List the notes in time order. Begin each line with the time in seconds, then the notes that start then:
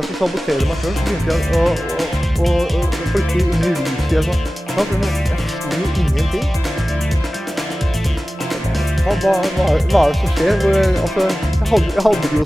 Already playing: riser
0.03 snare, closed hi-hat, shaker
0.14 snare
0.26 snare
0.37 snare
0.50 snare
0.60 D2 D3 F3 E4 F4 C5 E5, kick, closed hi-hat, crash, impact, shaker
0.73 snare, shaker
0.83 closed hi-hat
0.96 C3 E4 F4 C5, snare, shaker
1.07 snare, clap, closed hi-hat, shaker
1.19 A1, shaker
1.29 D2 G3 E4 F4 D5, snare, open hi-hat
1.43 shaker
1.53 E4 F4 C5, kick, closed hi-hat, shaker
1.65 A1 D3, snare, shaker
1.76 E4 F4 C5, closed hi-hat
1.89 shaker
2.00 F3, snare, clap, closed hi-hat, shaker
2.12 D2 G3 E4 F4 C5, snare, shaker
2.22 G3 C5, kick, closed hi-hat
2.36 kick, shaker
2.46 D2 C4 E4 F4 C5, kick, closed hi-hat, shaker
2.59 shaker
2.69 G3, kick, closed hi-hat
2.82 E4 F4 C5, kick, shaker
2.93 D3, snare, clap, closed hi-hat, shaker
3.05 A1, snare, shaker
3.16 D2 E4 F4 D5, closed hi-hat
3.28 A3 C5, shaker
3.39 E4 F4 C5, kick, closed hi-hat, shaker
3.52 A1, snare, shaker
3.62 G3 E4 F4 C5 D5, closed hi-hat
3.75 D5, snare, shaker
3.86 D3, snare, clap, closed hi-hat, shaker
3.99 D2 E4 F4 C5, snare, shaker
4.09 kick, closed hi-hat
4.22 A3, closed hi-hat, shaker
4.32 D2 D3 E4 F4 C5 D5, kick, closed hi-hat, shaker
4.45 snare, shaker
4.56 closed hi-hat
4.68 C3 E4 F4 C5, snare, shaker
4.79 snare, clap, closed hi-hat, shaker
4.91 A1, shaker
5.02 D2 G3 E4 F4 D5, snare, open hi-hat
5.15 shaker
5.25 E4 F4 C5, kick, closed hi-hat, shaker
5.38 A1 D3, snare, shaker
5.48 E4 F4 C5, closed hi-hat
5.61 shaker
5.72 F3, snare, clap, closed hi-hat, shaker
5.84 D2 G3 E4 F4 C5, snare, shaker
5.95 G3, kick, closed hi-hat
6.08 kick, shaker
6.18 D2 C4 E4 F4 C5, kick, closed hi-hat, shaker
6.31 shaker
6.41 G3, kick, closed hi-hat
6.54 E4 F4 C5, kick, shaker
6.65 D3, snare, clap, closed hi-hat, shaker
6.77 A1, snare, shaker
6.88 D2 E4 F4 D5, closed hi-hat
7.01 A3, shaker
7.11 E4 F4 C5, kick, closed hi-hat, shaker
7.24 snare, shaker
7.34 G3, closed hi-hat
7.47 snare, shaker
7.58 D3 E4 F4 D5, snare, clap, closed hi-hat, shaker
7.70 snare, shaker
7.81 E4 F4 C5, kick, closed hi-hat
7.94 A1 A3, closed hi-hat, shaker
8.04 D2 D3 E4 F4 C5, kick, closed hi-hat, shaker
8.17 snare, shaker
8.28 closed hi-hat
8.40 C3 E4 F4 C5, snare, shaker
8.51 snare, clap, closed hi-hat, shaker
8.64 A1, shaker
8.74 D2 G3 E4 F4 D5, snare, open hi-hat
8.87 shaker
8.97 E4 F4 C5, kick, closed hi-hat, shaker
9.10 A1 D3, snare, shaker
9.21 E4 F4 C5, closed hi-hat
9.34 shaker
9.44 F3, snare, clap, closed hi-hat, shaker
9.56 D2 G3 E4 F4 C5, snare, shaker
9.67 G3 C5, kick, closed hi-hat
9.80 kick, shaker
9.90 D2 C4 E4 F4 C5, kick, closed hi-hat, shaker
10.03 shaker
10.14 G3, kick, closed hi-hat
10.26 E4 F4 C5, kick, shaker
10.37 D3, snare, clap, closed hi-hat, shaker
10.50 A1, snare, shaker
10.60 D2 E4 F4 C5 D5, closed hi-hat
10.73 A3, shaker
10.83 E4 F4 C5, kick, closed hi-hat, shaker
10.96 A1, snare, shaker
11.07 G3 E4 F4 C5, closed hi-hat
11.19 snare, shaker
11.30 D3, snare, clap, closed hi-hat, shaker
11.42 D2 E4 F4 C5, snare, shaker
11.53 kick, closed hi-hat
11.66 A3, closed hi-hat, shaker
11.76 D2 D3 E4 F4 C5 D5, kick, closed hi-hat, shaker
11.89 snare, shaker
12.00 closed hi-hat
12.12 C3 E4 F4 C5, snare, shaker
12.23 snare, clap, closed hi-hat, shaker
12.36 A1, shaker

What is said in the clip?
jeg å sabotere meg sjøl. Så begynte jeg å, å, å, å, flykte inn i rus igjen. Og, jeg jeg forsto jo ingenting. Bare, hva, hva, hva, er det som skjer? Jeg, altså, jeg, hadde, jeg, hadde, det jo